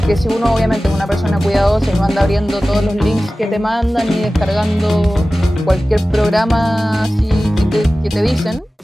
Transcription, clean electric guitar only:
X:1
M:4/4
L:1/16
Q:"Swing 16ths" 1/4=111
K:Fm
V:1 name="Clean electric guitar" clef=bass
E,2 z2 F,2 E,2 F, E,2 z3 F,2 | E,2 z2 G,2 E,2 z G,2 z3 F,2 | E,2 z2 F,2 E,2 F, E,2 z3 F,2 | E,2 z4 E,2 F, E,2 z3 F,2 |]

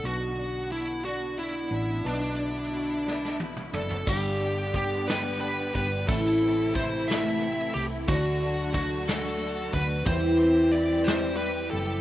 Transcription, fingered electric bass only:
X:1
M:6/8
L:1/8
Q:3/8=60
K:Bm
V:1 name="Fingered electric bass" clef=bass
B,,,4- B,,, A,,, | B,,,4- B,,, F,,, | [K:G] G,,,4- G,,, G,,, | A,,,4- A,,, C,, |
D,,4- D,, D,, | E,,4- E,, F,,, |]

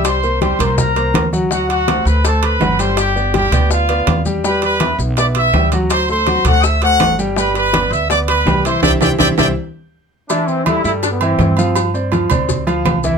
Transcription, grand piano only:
X:1
M:4/4
L:1/8
Q:1/4=164
K:C
V:1 name="Grand piano"
[G,Gg] [_B,_Bc] [G,Gg] [B,Bc]2 [B,Bc]2 [^F,^F^f] | [^F,^F^f]2 [A,Ac]2 [A,Ac]2 [F,Ff] [G,Gg]- | [G,Gg] [B,Bd] [G,Gg] [B,Bd]2 [B,Bd]2 [G,Gg] | [G,Gg]2 [B,Be]2 [B,Be]2 [G,Gg] [^F,^F^f]- |
[^F,^F^f] [A,Ac] [F,Ff] [A,Ac]2 [A,Ac]2 [G,Gg] | [G,Gg]2 [B,Bd]2 [B,Bd]2 [G,Gg] [E,Ee] | [EGc] [EGc] [EGc] [EGc] z4 | [E,Ee]2 [G,GA] [G,GA]2 [E,Ee]2 [F,Ff]- |
[F,Ff] [Ccd] [F,Ff] [Ccd]2 [F,Ff]2 [E,Ee] |]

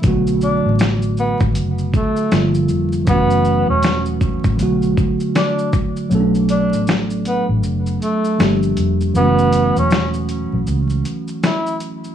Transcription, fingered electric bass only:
X:1
M:4/4
L:1/16
Q:"Swing 16ths" 1/4=79
K:Bm
V:1 name="Fingered electric bass" clef=bass
B,,,3 A,,,4 A,,, F,,,2 z2 G,,,2 =F,,,2 | F,,,3 E,,,4 A,,, B,,,2 z6 | B,,,3 A,,,4 A,,, F,,,2 z2 G,,,2 =F,,,2 | F,,,3 E,,,4 B,,, C,,2 z6 |]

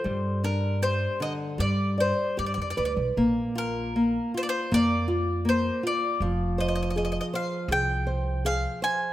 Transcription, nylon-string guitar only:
X:1
M:4/4
L:1/8
Q:1/4=79
K:Gphr
V:1 name="Nylon-string guitar"
G, D G D, G, d G =B | B, F B, F B, F B, F | F, c A c A c A c |]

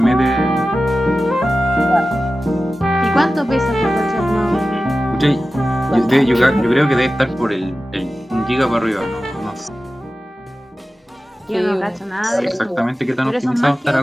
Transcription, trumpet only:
X:1
M:4/4
L:1/8
Q:"Swing" 1/4=174
K:Cdor
V:1 name="Trumpet"
G4 B3 c | f6 z2 | G3 z B A G2 | F2 G4- G z |
G3 z B A B G- | G2 z6 | G3 z B A G2 | F2 G4- G z |
G3 z B2 G F- | F6 z2 |]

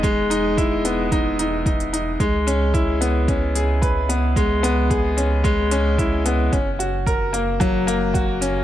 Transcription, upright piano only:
X:1
M:4/4
L:1/8
Q:1/4=111
K:C#dor
V:1 name="Upright piano"
G, D E B, D D D D | G, C E B, C G B B, | G, B, G C G, C E B, | C F A A, F, A, F C |]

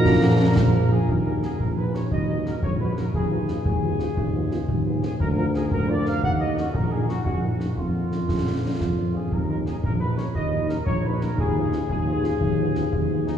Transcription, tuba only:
X:1
M:6/8
L:1/8
Q:3/8=116
K:Ebm
V:1 name="Tuba" clef=bass
B,,,3 B,,,3 | E,,3 B,,,3 | E,,3 B,,,3 | E,,3 E,,3 |
E,,3 E,,3 | =D,,3 D,,3 | E,,3 B,,,3 | B,,,3 F,,3 |
B,,,3 F,,3 | E,,3 B,,,3 | E,,3 B,,,3 | E,,3 E,,3 |
E,,3 E,,3 |]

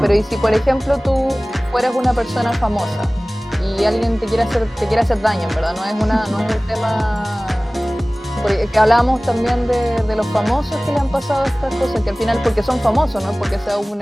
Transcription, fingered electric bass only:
X:1
M:4/4
L:1/16
Q:"Swing 16ths" 1/4=121
K:G#dor
V:1 name="Fingered electric bass" clef=bass
C,, z C,,3 B,,, C,, z F,, z C,, z4 z | G,, z G,,3 E,, G,,3 E, G,, G,,,3 C,, z | C,, z C,,3 B,,, C,, z F,, z F,,3 z3 | G,, z G,,3 E,, G,,3 E, G,, G,,,3 C,, z |
C,, z C,,3 B,,, C,, z3 F,, F,,, z C,,3 | G,, z G,,3 E,, G,,3 E, G,, G,,,3 C,, z | C,, z C,,3 B,,, C,, z F,, z F,,3 z3 |]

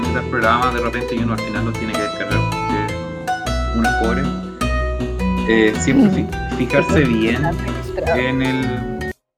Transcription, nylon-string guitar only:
X:1
M:6/8
L:1/8
Q:3/8=105
K:Em
V:1 name="Nylon-string guitar"
[B,,EGB] [EGB] [EGB] B,, [EGB] [EGB] | A, [EAc] [EAc] E, [EAc] [EAc] | E, [EAc] [EAc] E, [EAc] [EAc] | B, [EFB] [EFB] F, [EFB] [EFB] |
B, [FB^d] [FBd] F, [FBd] [FBd] | E, [G,EF] [EFG] B,, [EFG] [EFG] | B,, [EFG] [EFG] B,, [EFG] [EFG] | [K:D] D, [CDF] [CDF] A, [CDF] [CDF] |]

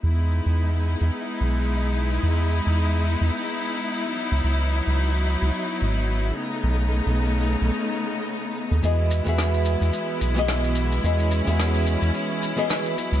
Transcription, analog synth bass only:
X:1
M:4/4
L:1/16
Q:"Swing 16ths" 1/4=109
K:E
V:1 name="Analog synth bass" clef=bass
E,,3 E,,4 E,, z2 B,,,6 | E,,3 E,,4 E,, z6 z C,, | C,,3 C,,4 C,, z2 G,,,4 z2 | B,,,3 B,,,4 B,,, z6 z D,, |
E,,3 E,,4 E,, z2 B,,,6 | E,,3 E,,4 E,, z6 z C,, |]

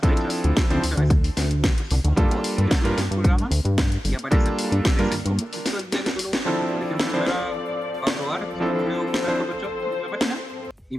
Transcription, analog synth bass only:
X:1
M:4/4
L:1/16
Q:1/4=112
K:Dm
V:1 name="Analog synth bass" clef=bass
z3 D,, z D,, D,, D,,2 z D,,2 z2 C,, D,, | G,, z2 G,, z G,, G,, G,,2 z D,, G,,2 z G,,, z | z3 G,, z G,, G,, G,, z8 | z16 |
z16 |]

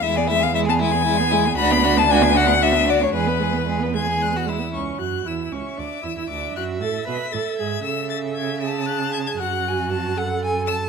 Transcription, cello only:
X:1
M:6/8
L:1/16
Q:3/8=77
K:Ephr
V:1 name="Cello" clef=bass
E,,12 | [K:Emix] D,,12 | E,,8- E,,2 z2 | C,,2 F,,2 E,,2 C,,2 D,,2 E,, E,, |
D,,2 F,,2 A,,2 B,,2 A,,2 G,,2 | C,12 | F,,12 |]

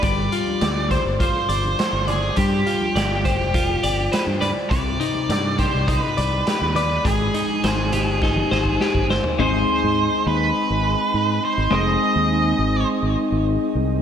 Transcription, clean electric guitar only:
X:1
M:4/4
L:1/8
Q:1/4=103
K:none
V:1 name="Clean electric guitar"
G, F d c F d c d | G, F d c F d c d | C, _E d G E d G d | _A, _E c G E c G c |
[_A,C_E_Ac]8 | [_A,C_E_Ac]8 |]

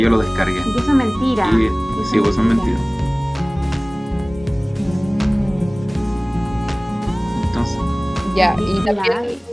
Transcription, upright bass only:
X:1
M:4/4
L:1/16
Q:1/4=81
K:Db
V:1 name="Upright bass" clef=bass
G,,,3 G,,, G,,2 G,,,2 D,,2 B,,,2 G,,,2 C,,2 | D,,3 D,, D,2 D,,2 A,,,2 G,,,2 F,,,2 A,,,2 | B,,,3 B,,, B,,2 B,,,2 F,,2 D,,2 B,,,2 G,,,2 |]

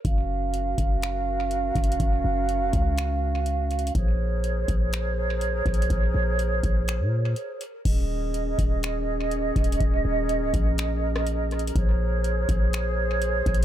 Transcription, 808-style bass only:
X:1
M:4/4
L:1/16
Q:1/4=123
K:Ebdor
V:1 name="808-style bass" clef=bass
G,,,6 G,,,8 G,,,2 | G,,,2 G,,,3 F,,, D,,8- D,,2 | B,,,6 B,,,8 B,,,2 | B,,,2 B,,,4 B,,,3 B,,3 z4 |
E,,,6 E,,,8 E,,,2 | E,,,2 E,,,3 D,,, B,,,8- B,,,2 | B,,,6 B,,,8 B,,,2 |]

